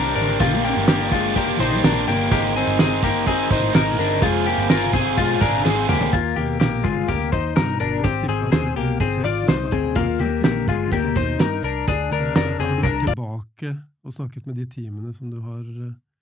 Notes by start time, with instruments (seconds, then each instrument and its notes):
Already playing: picked electric bass C2, overdriven electric guitar G3 C4 D4 G4, clean electric guitar D4 A#4
0.15 picked electric bass G#1, clean electric guitar D4 A#4, closed hi-hat, tambourine
0.40 picked electric bass A#1, overdriven electric guitar A#2 D3 F3 A#3 D4 G4, clean electric guitar A#3 F4, kick, closed hi-hat, tambourine
0.63 clean electric guitar A#3 G4, closed hi-hat
0.77 picked electric bass G1
0.87 overdriven electric guitar F3 A#3 D4 G4, clean electric guitar A#3 G4, snare, closed hi-hat, tambourine
1.11 overdriven electric guitar F3 A#3 D4 G4, clean electric guitar G#3 F4, kick, closed hi-hat, tambourine
1.35 overdriven electric guitar F3 A#3 D4 G4, clean electric guitar A#3 G4, kick, closed hi-hat, tambourine
1.59 picked electric bass A#1, overdriven electric guitar F3 A#3 D4 G4, clean electric guitar D#4 C5, closed hi-hat, tambourine
1.84 picked electric bass A#1, overdriven electric guitar F3 A#3 D4 G4, clean electric guitar D4 A#4, snare, closed hi-hat, tambourine
2.07 picked electric bass G1, clean electric guitar A#3 G4, closed hi-hat, tambourine
2.31 picked electric bass G#1, overdriven electric guitar G#3 C4 D#4 A#4, clean electric guitar A#3 G4, kick, closed hi-hat, tambourine
2.55 clean electric guitar C4 G#4, closed hi-hat, tambourine
2.67 picked electric bass G1
2.79 overdriven electric guitar G#3 C4 D#4 A#4, clean electric guitar C4 G#4, snare, closed hi-hat, tambourine
3.02 clean electric guitar A#3 G4, overdriven electric guitar C4 D#4 A#4, kick, closed hi-hat, tambourine
3.26 overdriven electric guitar G#3 C4 D#4 A#4, clean electric guitar C4 G#4, kick, closed hi-hat, tambourine
3.50 picked electric bass G#1, overdriven electric guitar C4 D#4 A#4, clean electric guitar D#4 C5, kick, closed hi-hat, tambourine
3.74 picked electric bass G#1, overdriven electric guitar G#3 C4 D#4 A#4, clean electric guitar D#4 A#4, snare, closed hi-hat, tambourine
3.98 picked electric bass G1, clean electric guitar D4 A#4, closed hi-hat, tambourine
4.22 picked electric bass F1, overdriven electric guitar F3 C4 F4 G#4, clean electric guitar G#3 F4, kick, closed hi-hat, tambourine
4.45 clean electric guitar A#3 G4, closed hi-hat
4.58 picked electric bass G1
4.70 overdriven electric guitar F3 C4 F4 G#4, clean electric guitar F4 A#4, snare, closed hi-hat, tambourine
4.92 clean electric guitar C4 G#4, overdriven electric guitar C4 F4 G#4, kick, closed hi-hat, tambourine
5.17 overdriven electric guitar F3 C4 F4 G#4, clean electric guitar G#3 F4, kick, closed hi-hat, tambourine
5.41 picked electric bass G#1, overdriven electric guitar C4 F4 G#4, clean electric guitar D4 A#4, kick, closed hi-hat, tambourine
5.65 picked electric bass G#1, overdriven electric guitar F3 C4 F4 G#4, clean electric guitar C4 G#4, snare, tambourine
5.89 picked electric bass D2, clean electric guitar A#3 G4, mid tom, tambourine
6.01 floor tom
6.13 picked electric bass D#2, clean electric guitar A#3 F4, kick, closed hi-hat
6.36 picked electric bass D#2, clean electric guitar A#3 G4, closed hi-hat
6.60 picked electric bass A#1, clean electric guitar A#3 G4, snare, closed hi-hat
6.84 picked electric bass G1, clean electric guitar G#3 F4, kick, closed hi-hat
7.08 picked electric bass D2, clean electric guitar A#3 G4, kick, closed hi-hat
7.32 picked electric bass D#2, clean electric guitar D#4 C5, kick, closed hi-hat
7.56 picked electric bass G2, clean electric guitar D#4 A#4, snare, closed hi-hat
7.80 picked electric bass G1, clean electric guitar D4 A#4, closed hi-hat
8.04 picked electric bass G#1, clean electric guitar C4 G4, kick, closed hi-hat
8.28 picked electric bass G#1, clean electric guitar C4 G#4, closed hi-hat
8.52 picked electric bass D#2, clean electric guitar C4 G#4, snare, closed hi-hat
8.76 picked electric bass C2, clean electric guitar A#3 G4, closed hi-hat
9.00 picked electric bass G1, clean electric guitar C4 G#4, kick, closed hi-hat
9.24 picked electric bass G#1, clean electric guitar F4 D5, closed hi-hat
9.48 picked electric bass C2, clean electric guitar D#4 C5, snare, closed hi-hat
9.71 picked electric bass D2, clean electric guitar C4 G#4, kick, closed hi-hat
9.95 picked electric bass D#2, clean electric guitar A#3 F4, kick, closed hi-hat
10.19 picked electric bass D#2, clean electric guitar A#3 G4, closed hi-hat
10.44 picked electric bass A#1, clean electric guitar A#3 G4, snare, closed hi-hat
10.67 picked electric bass G1, clean electric guitar G#3 F4, kick, closed hi-hat
10.91 picked electric bass D2, clean electric guitar A#3 G4, kick, closed hi-hat
11.15 picked electric bass D#2, clean electric guitar D#4 C5, kick, closed hi-hat
11.39 picked electric bass G2, clean electric guitar D#4 A#4, snare, closed hi-hat
11.63 picked electric bass C2, clean electric guitar D4 A#4, closed hi-hat
11.87 picked electric bass D2, clean electric guitar D4 G#4, kick, closed hi-hat
12.11 picked electric bass D2, clean electric guitar D4 A#4, closed hi-hat
12.35 picked electric bass F1, clean electric guitar D4 A#4, snare, closed hi-hat
12.59 picked electric bass F1, clean electric guitar C4 G#4, closed hi-hat
12.83 picked electric bass C2, clean electric guitar D4 A#4, kick, closed hi-hat
13.07 picked electric bass D2, clean electric guitar F4 D5, kick, closed hi-hat